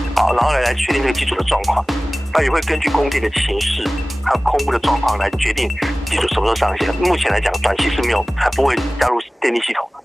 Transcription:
0.04 0.13 C#2 medium
0.04 claves medium
0.04 shaker soft
0.17 0.35 C#2 medium
0.17 open hi-hat loud
0.17 shaker medium
0.29 claves medium
0.29 shaker soft
0.41 kick loud
0.41 shaker soft
0.54 shaker soft
0.66 0.84 C#2 loud
0.66 open hi-hat loud
0.66 claves medium
0.66 shaker medium
0.78 shaker soft
0.90 kick loud
0.90 snare loud
0.90 claves medium
0.90 shaker soft
1.03 shaker soft
1.15 1.33 C#2 medium
1.15 open hi-hat loud
1.15 shaker medium
1.27 claves medium
1.27 shaker soft
1.40 kick loud
1.40 shaker soft
1.52 claves medium
1.52 shaker soft
1.64 1.82 C#2 loud
1.64 open hi-hat loud
1.64 shaker medium
1.77 shaker soft
1.89 kick loud
1.89 snare loud
1.89 claves medium
1.89 shaker soft
2.01 2.10 C#2 medium
2.01 shaker soft
2.13 2.31 C#2 medium
2.13 open hi-hat loud
2.13 claves medium
2.13 shaker medium
2.26 shaker soft
2.38 kick loud
2.38 shaker soft
2.50 claves medium
2.50 shaker soft
2.62 2.80 C#2 loud
2.62 open hi-hat loud
2.62 shaker medium
2.75 claves medium
2.75 shaker soft
2.87 kick loud
2.87 snare loud
2.87 shaker soft
3.00 shaker soft
3.12 3.30 C#2 medium
3.12 open hi-hat loud
3.12 claves medium
3.12 shaker medium
3.24 shaker soft
3.36 kick loud
3.36 claves medium
3.36 shaker soft
3.49 shaker soft
3.61 3.79 C#2 loud
3.61 open hi-hat loud
3.61 shaker medium
3.73 claves medium
3.73 shaker soft
3.86 kick loud
3.86 snare loud
3.86 shaker soft
3.98 4.07 C#2 medium
3.98 claves medium
3.98 shaker soft
4.10 4.28 C#2 medium
4.10 open hi-hat loud
4.10 shaker medium
4.23 shaker soft
4.35 kick loud
4.35 claves medium
4.35 shaker soft
4.47 shaker soft
4.59 4.77 C#2 loud
4.59 open hi-hat loud
4.59 claves medium
4.59 shaker medium
4.72 shaker soft
4.84 kick loud
4.84 snare loud
4.84 shaker soft
4.96 claves medium
4.96 shaker soft
5.08 5.26 C#2 medium
5.08 open hi-hat loud
5.08 shaker medium
5.21 claves medium
5.21 shaker soft
5.33 kick loud
5.33 shaker soft
5.45 claves medium
5.45 shaker soft
5.58 5.76 C#2 loud
5.58 open hi-hat loud
5.58 shaker medium
5.70 claves medium
5.70 shaker soft
5.82 kick loud
5.82 snare loud
5.82 shaker soft
5.95 6.03 C#2 medium
5.95 shaker soft
6.07 6.25 C#2 medium
6.07 open hi-hat loud
6.07 claves medium
6.07 shaker medium
6.19 shaker soft
6.31 kick loud
6.31 claves medium
6.31 shaker soft
6.44 shaker soft
6.56 6.74 C#2 loud
6.56 open hi-hat loud
6.56 shaker medium
6.68 claves medium
6.68 shaker soft
6.81 kick loud
6.81 snare loud
6.81 shaker soft
6.93 claves medium
6.93 shaker soft
7.05 7.23 C#2 loud
7.05 open hi-hat loud
7.05 shaker medium
7.18 shaker soft
7.30 kick loud
7.30 claves medium
7.30 shaker soft
7.42 shaker soft
7.54 7.72 C#2 loud
7.54 open hi-hat loud
7.54 claves medium
7.54 shaker medium
7.67 shaker soft
7.79 kick loud
7.79 snare loud
7.79 shaker soft
7.91 8.00 C#2 medium
7.91 claves medium
7.91 shaker soft
8.03 8.21 C#2 medium
8.03 open hi-hat loud
8.03 shaker medium
8.16 claves medium
8.16 shaker soft
8.28 kick loud
8.28 shaker soft
8.40 shaker soft
8.53 8.71 C#2 loud
8.53 open hi-hat loud
8.53 claves medium
8.53 shaker medium
8.65 shaker soft
8.77 kick loud
8.77 snare loud
8.77 claves medium
8.77 shaker soft
8.90 shaker soft
9.02 9.08 C#2 medium
9.02 open hi-hat loud
9.02 shaker medium

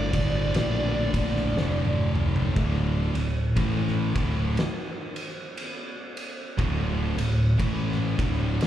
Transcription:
0.00 0.51 G1 loud
0.00 0.51 D2 medium
0.00 0.52 A2 loud
0.00 0.10 D3 loud
0.00 2.11 D5 medium
0.11 1.53 D2 medium
0.11 1.53 A2 medium
0.11 1.52 D3 medium
0.11 kick medium
0.11 ride medium
0.53 1.51 A#1 medium
0.53 2.53 D2 medium
0.53 2.53 A2 medium
0.53 2.54 D3 medium
0.53 snare loud
0.53 ride loud
1.14 kick medium
1.14 ride medium
1.36 snare soft
1.54 2.52 F1 medium
1.54 2.53 D2 medium
1.54 2.54 A2 medium
1.54 2.54 D3 medium
1.54 snare medium
1.85 high tom medium
2.15 mid tom medium
2.36 floor tom medium
2.54 3.11 D1 medium
2.54 3.12 D2 medium
2.54 3.13 A2 loud
2.54 3.13 D3 loud
2.54 kick loud
2.54 ride medium
3.15 3.53 D1 medium
3.15 3.48 D2 medium
3.15 3.48 A2 medium
3.15 ride medium
3.56 4.11 A1 loud
3.56 4.13 A2 loud
3.56 4.14 E3 loud
3.56 4.14 A3 loud
3.56 kick loud
3.56 ride loud
3.88 snare soft
4.14 4.54 D1 loud
4.14 4.55 D2 medium
4.14 4.55 A2 loud
4.14 4.55 D3 loud
4.14 kick loud
4.14 ride medium
4.57 snare loud
4.57 ride loud
5.16 ride medium
5.57 ride loud
6.17 ride medium
6.57 7.13 D1 medium
6.57 7.15 D2 medium
6.57 7.15 A2 loud
6.57 7.16 D3 loud
6.57 kick loud
6.57 ride loud
7.17 7.56 D1 medium
7.17 7.50 D2 medium
7.17 7.50 A2 medium
7.17 ride medium
7.58 8.14 A1 loud
7.58 8.16 A2 medium
7.58 8.16 E3 medium
7.58 8.16 A3 loud
7.58 kick loud
7.58 ride loud
7.92 snare soft
8.17 8.57 D1 loud
8.17 8.58 D2 medium
8.17 8.58 A2 medium
8.17 8.58 D3 loud
8.17 kick loud
8.17 ride medium
8.61 snare loud
8.61 ride loud

